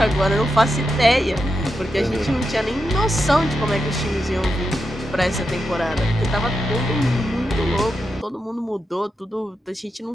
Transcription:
Already playing: fingered electric bass B1, distorted electric guitar B2
0.10 fingered electric bass D1, distorted electric guitar D2, kick, crash
0.60 crash
0.87 fingered electric bass D1, distorted electric guitar D2, crash
1.36 fingered electric bass F#1, distorted electric guitar F#2, kick, crash
1.65 fingered electric bass D1, distorted electric guitar D2, snare, crash
2.14 fingered electric bass D1, distorted electric guitar D2, crash
2.27 fingered electric bass D1, distorted electric guitar D2
2.41 fingered electric bass D1, distorted electric guitar D2, crash
2.89 fingered electric bass A1, distorted electric guitar A2, kick, crash
3.18 fingered electric bass D1, distorted electric guitar D2, kick, crash
3.68 crash
3.94 fingered electric bass D1, distorted electric guitar D2, crash
4.44 fingered electric bass F#1, distorted electric guitar F#2, kick, crash
4.71 fingered electric bass D1, distorted electric guitar D2, snare, crash
4.98 snare
5.20 fingered electric bass D1, distorted electric guitar D2, crash
5.34 fingered electric bass D1, distorted electric guitar D2
5.48 fingered electric bass D1, distorted electric guitar D2, crash
5.96 fingered electric bass A1, distorted electric guitar A2, kick, crash
6.24 fingered electric bass B0, distorted electric guitar B1, kick, crash
6.75 crash
7.01 fingered electric bass B0, distorted electric guitar B1, crash
7.51 fingered electric bass E1, distorted electric guitar E2, kick, crash
7.77 fingered electric bass B0, distorted electric guitar B1, snare, crash

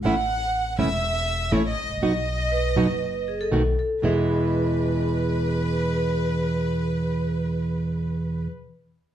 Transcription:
0.04 upright bass A1, nylon-string guitar E3 A3 C#4 E4, violin section F#5
0.78 upright bass E1, nylon-string guitar E3 A3 C#4 E4, violin section E5
1.51 upright bass A1, nylon-string guitar E3 A3 C#4 E4, violin section C#5
1.67 violin section D#5
1.84 upright bass G#1
1.90 upright bass A1
1.96 upright bass A#1
2.02 upright bass B1, nylon-string guitar B2 F#3 B3 D#4 F#4, violin section D#5
2.52 vibraphone B4
2.76 upright bass F#1, nylon-string guitar B2 F#3 B3 D#4 F#4
3.28 vibraphone G#4
3.41 vibraphone A4
3.52 upright bass B1, nylon-string guitar B2 D#3 A3 B3 F#4
3.79 vibraphone A4
4.02 nylon-string guitar E2 B2 E3 G#3 B3 E4, upright bass E2, vibraphone G#4, violin section B4

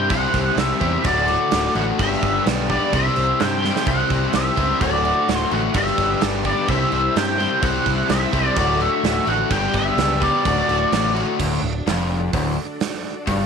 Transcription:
Already playing: fingered electric bass G2, string machine E4, overdriven electric guitar E4 G4 C5
0.09 fingered electric bass C2, overdriven electric guitar C3 G3 C4 E4 G4 C5, string machine E4 G4 C5 E5, lead electric guitar F#5, kick, crash
0.34 fingered electric bass C2, overdriven electric guitar E4, kick, crash
0.56 fingered electric bass C2, overdriven electric guitar G4, lead electric guitar E5, snare, crash
0.80 fingered electric bass E2, overdriven electric guitar C3 G3 C4 E4 G4 C5, kick, crash
1.04 fingered electric bass D1, overdriven electric guitar D2 A2 D3 A3 F#4, string machine D4 F#4 A4 D5, lead electric guitar D5, kick, crash
1.28 overdriven electric guitar F#4, crash
1.51 fingered electric bass D1, overdriven electric guitar A3, snare, crash
1.75 fingered electric bass A1, overdriven electric guitar D2 A2 D3 A3 F#4, lead electric guitar F#5, crash
1.99 fingered electric bass G1, overdriven electric guitar G2 D3 G3 B3 D4 G4, string machine D4 G4 B4 D5, lead electric guitar E5, kick, crash
2.13 snare
2.23 fingered electric bass G1, overdriven electric guitar B3, kick, crash
2.46 fingered electric bass B1, overdriven electric guitar D4, snare, crash
2.69 overdriven electric guitar D3 G3 B3 D4 G4, lead electric guitar D5, kick, crash
2.73 overdriven electric guitar G2
2.92 fingered electric bass C2, overdriven electric guitar C3 G3 C4 E4 G4 C5, string machine E4 G4 C5 E5, lead electric guitar E5, kick, crash
3.16 fingered electric bass C2, overdriven electric guitar C5, crash
3.40 fingered electric bass G2, overdriven electric guitar G4, lead electric guitar G5, snare, crash
3.62 overdriven electric guitar C3 G3 C4 E4 G4 C5, snare
3.76 snare
3.86 fingered electric bass C2, overdriven electric guitar C3 G3 C4 E4 G4 C5, string machine E4 G4 C5 E5, lead electric guitar F#5, kick, crash
4.10 fingered electric bass C2, overdriven electric guitar E4, kick, crash
4.33 fingered electric bass C2, overdriven electric guitar G4, lead electric guitar E5, snare, crash
4.56 fingered electric bass C#2, overdriven electric guitar C3 G3 C4 E4 G4 C5, kick, crash
4.79 fingered electric bass D1, overdriven electric guitar D2 A2 D3 A3 F#4, string machine D4 F#4 A4, lead electric guitar D5, kick, crash
4.84 string machine D5
5.05 overdriven electric guitar F#4, crash
5.29 fingered electric bass D1, overdriven electric guitar A3, snare, crash
5.36 lead electric guitar C5
5.51 fingered electric bass A1, overdriven electric guitar D2 A2 D3 A3 F#4, lead electric guitar F#5, crash
5.74 fingered electric bass G1, overdriven electric guitar G2 D3 G3 B3 D4 G4, string machine D4 G4 B4 D5, lead electric guitar E5, kick, crash
5.87 snare
5.98 fingered electric bass G1, overdriven electric guitar B3, kick, crash
6.21 fingered electric bass G1, overdriven electric guitar D4, snare, crash
6.44 overdriven electric guitar G2 D3 G3 B3 D4 G4, lead electric guitar D5, kick, crash
6.68 fingered electric bass C2, overdriven electric guitar C3 G3 C4 E4 G4 C5, string machine E4 G4 C5 E5, lead electric guitar E5, kick, crash
6.92 fingered electric bass C2, overdriven electric guitar C5, crash
7.15 fingered electric bass G2, overdriven electric guitar G4, lead electric guitar G5, snare, crash
7.38 overdriven electric guitar C3 G3 C4 E4 G4 C5, crash
7.60 fingered electric bass C2, overdriven electric guitar C3 G3 C4 E4 G4 C5, string machine E4 G4 C5 E5, lead electric guitar F#5, kick, crash
7.86 fingered electric bass C2, overdriven electric guitar E4, kick, crash
8.09 fingered electric bass C2, overdriven electric guitar G4, lead electric guitar E5, snare, crash
8.32 fingered electric bass C2, overdriven electric guitar C3 G3 C4 E4 G4 C5, kick, crash
8.55 fingered electric bass D1, overdriven electric guitar D2 A2 D3 A3 F#4, string machine D4 F#4 A4 D5, lead electric guitar D5, kick, crash
8.81 overdriven electric guitar F#4, lead electric guitar E5, crash
9.03 fingered electric bass D1, overdriven electric guitar A3, snare, crash
9.26 fingered electric bass A1, overdriven electric guitar D2 A2 D3 A3 F#4, lead electric guitar F#5, crash
9.49 fingered electric bass G1, overdriven electric guitar G2 D3 G3 B3 D4 G4, string machine D5, lead electric guitar G5, kick, crash
9.54 string machine D4 G4 B4
9.73 fingered electric bass G1, overdriven electric guitar B3, lead electric guitar E5, kick, crash
9.97 fingered electric bass C#2, overdriven electric guitar D4, snare, crash
10.20 overdriven electric guitar G2 D3 G3 B3 D4 G4, lead electric guitar D5, kick, crash
10.44 fingered electric bass D1, overdriven electric guitar D2 A2 D3 A3 F#4, string machine D4 F#4 A4 D5, kick, crash
10.69 fingered electric bass D1, overdriven electric guitar F#4, crash
10.92 fingered electric bass A1, overdriven electric guitar A3, snare, crash
11.14 overdriven electric guitar D2 A2 D3 A3 F#4, crash
11.39 fingered electric bass D1, overdriven electric guitar D2, string machine D4 F#4 A4 D5, kick, crash
11.62 fingered electric bass D1, overdriven electric guitar D2
11.86 fingered electric bass F1, overdriven electric guitar F2, snare, open hi-hat
12.33 fingered electric bass D1, overdriven electric guitar D2, kick, open hi-hat
12.80 snare, open hi-hat
13.27 fingered electric bass G1, overdriven electric guitar G2, kick, open hi-hat

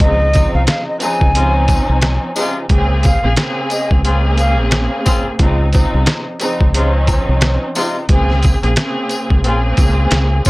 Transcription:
0.00 fingered electric bass C#2, string section C#3 F3 C4 D#4, flute D#5, kick, closed hi-hat
0.33 string section C#3 F3 C4 D#4, kick, closed hi-hat, tambourine
0.55 fingered electric bass C2, flute F5
0.67 flute F5, snare, closed hi-hat
0.88 flute D#5
1.00 string section C#3 F3 C4 D#4, flute G#5, closed hi-hat, tambourine
1.21 fingered electric bass C#2, kick
1.34 horn section C3 G#3 F4, string section F3 C4 C#4 D#4, closed hi-hat
1.68 kick, closed hi-hat, tambourine
1.89 fingered electric bass C2
2.02 snare, closed hi-hat
2.35 horn section C3 G#3 F4, string section C#3 F3 C4 D#4, closed hi-hat, tambourine
2.69 fingered electric bass C#2, string section C#3 A#3 C4 G#4, kick, closed hi-hat
3.03 flute F5, kick, closed hi-hat, tambourine
3.22 fingered electric bass A#1, string section C#3 A#3 C4 G#4
3.36 string section C#3 A#3 C4 G#4, snare, closed hi-hat
3.70 flute D#5, closed hi-hat, tambourine
3.91 fingered electric bass C#2, kick
4.04 string section C#3 A#3 C4 G#4, horn section C#3 C4 F4, closed hi-hat
4.38 flute F5, closed hi-hat, tambourine
4.59 fingered electric bass A#1
4.71 snare, closed hi-hat
5.05 horn section C#3 C4 F4, kick, closed hi-hat, tambourine
5.39 fingered electric bass C#2, string section C#3 F3 C4 D#4, kick, closed hi-hat
5.72 string section C#3 F3 C4 D#4, kick, closed hi-hat, tambourine
5.94 fingered electric bass C2
6.06 snare, closed hi-hat
6.40 string section C#3 F3 C4 D#4, closed hi-hat, tambourine
6.61 fingered electric bass C#2, kick
6.74 horn section C3 G#3 F4, string section F3 C4 C#4 D#4, closed hi-hat
7.07 kick, closed hi-hat, tambourine
7.29 fingered electric bass C2
7.41 snare, closed hi-hat
7.75 horn section C3 G#3 F4, string section C#3 F3 C4 D#4, closed hi-hat, tambourine
8.08 fingered electric bass C#2, string section C#3 A#3 C4 G#4, kick, closed hi-hat
8.30 snare
8.43 kick, closed hi-hat, tambourine
8.62 fingered electric bass A#1, string section C#3 A#3 C4 G#4, closed hi-hat
8.76 string section C#3 A#3 C4 G#4, snare, closed hi-hat
9.09 closed hi-hat, tambourine
9.30 fingered electric bass C#2, kick
9.44 fingered electric bass A#1, horn section C#3 C4 F4, string section C#3 A#3 C4 G#4, closed hi-hat
9.77 fingered electric bass C#2, kick, closed hi-hat, tambourine
10.11 fingered electric bass C#2, snare, closed hi-hat
10.45 fingered electric bass C2, horn section C4 C#4 F4, kick, closed hi-hat, tambourine

